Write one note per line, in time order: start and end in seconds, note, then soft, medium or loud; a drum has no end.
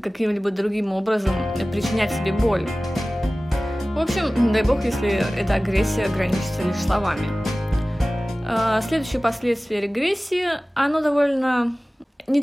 1.26 1.52 F1 medium
1.26 1.55 F2 medium
1.26 1.55 C3 medium
1.26 1.55 F3 medium
1.26 1.55 G#3 medium
1.26 1.55 C4 medium
1.26 1.53 F4 medium
1.26 kick loud
1.26 closed hi-hat medium
1.55 1.79 F1 medium
1.55 1.83 F3 soft
1.55 1.83 G#3 soft
1.55 1.82 C4 medium
1.55 1.82 F4 medium
1.55 closed hi-hat medium
1.82 2.08 F1 medium
1.82 2.11 F2 medium
1.82 2.11 C3 medium
1.82 2.11 F3 medium
1.82 2.10 G#3 medium
1.82 2.10 C4 medium
1.82 2.09 F4 medium
1.82 snare loud
1.82 closed hi-hat medium
2.11 2.36 D#2 medium
2.11 2.36 F3 soft
2.11 2.37 G#3 soft
2.11 2.37 C4 soft
2.11 2.39 F4 medium
2.11 closed hi-hat medium
2.38 2.63 D#2 medium
2.38 2.67 F3 medium
2.38 2.66 G#3 medium
2.38 2.66 C4 medium
2.38 2.65 F4 medium
2.38 kick loud
2.38 closed hi-hat medium
2.66 2.92 F1 medium
2.66 2.94 F3 soft
2.66 2.95 G#3 soft
2.66 2.95 C4 medium
2.66 2.95 F4 medium
2.66 closed hi-hat medium
2.83 snare soft
2.95 3.21 F1 medium
2.95 3.23 F2 medium
2.95 3.23 C3 medium
2.95 3.24 F3 medium
2.95 3.23 G#3 medium
2.95 3.23 C4 medium
2.95 3.22 F4 medium
2.95 snare loud
2.95 closed hi-hat medium
3.23 3.48 D#2 medium
3.23 3.51 F3 soft
3.23 3.52 G#3 soft
3.23 3.52 C4 soft
3.23 3.52 F4 medium
3.23 kick medium
3.23 closed hi-hat medium
3.51 4.00 C#2 medium
3.51 3.80 C#3 medium
3.51 3.80 F3 medium
3.51 3.79 G#3 medium
3.51 3.78 C#4 medium
3.51 3.78 F4 medium
3.51 kick loud
3.51 closed hi-hat medium
3.79 4.06 C#3 medium
3.79 4.08 G#3 medium
3.79 4.08 C#4 medium
3.79 4.07 F4 medium
3.79 closed hi-hat medium
4.08 4.57 C#2 loud
4.08 4.36 C#3 medium
4.08 4.36 F3 medium
4.08 4.36 G#3 medium
4.08 4.36 C#4 medium
4.08 4.36 F4 medium
4.08 snare loud
4.08 closed hi-hat medium
4.36 4.62 C#3 medium
4.36 4.63 G#3 soft
4.36 4.64 C#4 medium
4.36 4.64 F4 medium
4.36 closed hi-hat medium
4.64 4.89 C#2 medium
4.64 4.92 F3 medium
4.64 4.92 G#3 medium
4.64 4.92 C#4 medium
4.64 4.91 F4 medium
4.64 kick loud
4.64 closed hi-hat medium
4.80 snare soft
4.92 5.17 C#2 medium
4.92 5.18 C#3 medium
4.92 5.19 G#3 medium
4.92 5.20 C#4 soft
4.92 5.19 F4 medium
4.92 closed hi-hat soft
5.08 snare soft
5.19 5.70 A#1 medium
5.19 5.48 C#3 medium
5.19 5.48 F3 medium
5.19 5.48 G#3 medium
5.19 5.48 C#4 medium
5.19 5.46 F4 medium
5.19 snare loud
5.19 closed hi-hat medium
5.48 5.74 C#3 medium
5.48 5.76 G#3 soft
5.48 5.77 C#4 medium
5.48 5.76 F4 soft
5.48 kick medium
5.48 closed hi-hat medium
5.75 6.01 G#1 medium
5.75 6.04 G#2 medium
5.75 6.05 D#3 medium
5.75 6.05 G#3 medium
5.75 6.05 C4 medium
5.75 6.05 D#4 medium
5.75 6.04 G#4 medium
5.75 kick loud
5.75 closed hi-hat medium
6.04 6.30 G#1 medium
6.04 6.30 G#2 medium
6.04 6.30 D#3 medium
6.04 6.32 G#3 soft
6.04 6.32 C4 soft
6.04 6.33 D#4 medium
6.04 6.33 G#4 medium
6.04 snare soft
6.04 closed hi-hat medium
6.32 6.58 G#1 medium
6.32 6.61 G#2 medium
6.32 6.61 D#3 medium
6.32 6.61 G#3 medium
6.32 6.61 C4 medium
6.32 6.61 D#4 medium
6.32 6.60 G#4 medium
6.32 snare loud
6.32 closed hi-hat medium
6.60 6.86 F2 medium
6.60 6.87 G#2 medium
6.60 6.87 D#3 medium
6.60 6.88 C4 soft
6.60 6.89 D#4 medium
6.60 6.89 G#4 medium
6.60 closed hi-hat medium
6.64 6.88 G#3 soft
6.88 7.13 F1 medium
6.88 7.14 G#2 medium
6.88 7.17 G#3 medium
6.88 7.17 C4 medium
6.88 7.16 D#4 medium
6.88 7.15 G#4 medium
6.88 kick loud
6.88 closed hi-hat medium
7.03 snare soft
7.16 7.42 G#1 medium
7.16 7.43 G#2 medium
7.16 7.43 D#3 medium
7.16 7.44 G#3 soft
7.16 7.44 C4 soft
7.16 7.45 D#4 medium
7.16 7.44 G#4 medium
7.16 closed hi-hat medium
7.44 7.70 G#1 medium
7.44 7.72 G#2 medium
7.44 7.73 D#3 medium
7.44 7.73 G#3 medium
7.44 7.73 C4 medium
7.44 7.72 D#4 medium
7.44 7.72 G#4 medium
7.44 snare medium
7.44 closed hi-hat medium
7.72 7.97 A1 medium
7.72 7.98 G#2 medium
7.72 7.98 D#3 medium
7.72 8.00 G#3 soft
7.72 8.00 C4 soft
7.72 8.01 D#4 medium
7.72 8.01 G#4 soft
7.72 kick medium
7.72 closed hi-hat medium
8.00 8.49 A#1 medium
8.00 8.28 A#2 medium
8.00 8.29 F3 medium
8.00 8.27 A#3 medium
8.00 8.28 C#4 medium
8.00 8.27 F4 medium
8.00 8.26 A#4 medium
8.00 kick loud
8.00 closed hi-hat medium
8.28 8.54 A#2 medium
8.28 8.54 F3 medium
8.28 8.54 C#4 soft
8.28 8.55 F4 medium
8.28 8.56 A#4 medium
8.28 closed hi-hat medium
8.55 9.06 A#1 loud
8.55 8.84 A#2 medium
8.55 8.84 F3 medium
8.55 8.84 C#4 medium
8.55 8.84 F4 medium
8.55 8.83 A#4 medium
8.55 snare loud
8.55 closed hi-hat medium
8.83 9.10 A#2 medium
8.83 9.10 F3 medium
8.83 9.11 A#3 loud
8.83 9.10 C#4 soft
8.83 9.11 F4 soft
8.83 9.12 A#4 medium
8.83 closed hi-hat medium
9.11 9.36 A#1 medium
9.11 9.38 A#2 medium
9.11 9.40 F3 medium
9.11 9.40 C#4 medium
9.11 9.40 F4 medium
9.11 9.39 A#4 medium
9.11 kick loud
9.11 closed hi-hat medium
9.27 snare soft
9.39 9.65 A#1 medium
9.39 9.66 A#2 medium
9.39 9.66 F3 medium
9.39 9.67 A#3 loud
9.39 9.65 C#4 medium
9.39 9.65 F4 medium
9.39 9.66 A#4 medium
9.39 closed hi-hat medium
9.66 10.17 A#1 medium
9.66 9.95 A#2 medium
9.66 9.95 F3 medium
9.66 9.95 C#4 medium
9.66 9.95 F4 medium
9.66 9.94 A#4 medium
9.66 snare loud
9.66 closed hi-hat medium
9.95 10.20 A#2 medium
9.95 10.21 F3 medium
9.95 10.24 C#4 soft
9.95 10.24 F4 soft
9.95 10.23 A#4 soft
9.95 snare soft
10.09 snare medium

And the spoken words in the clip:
каким-либо другим образом причинять себе боль. В общем, дай бог, если эта агрессия ограничится лишь словами. А, следующее последствие регрессии, оно довольно не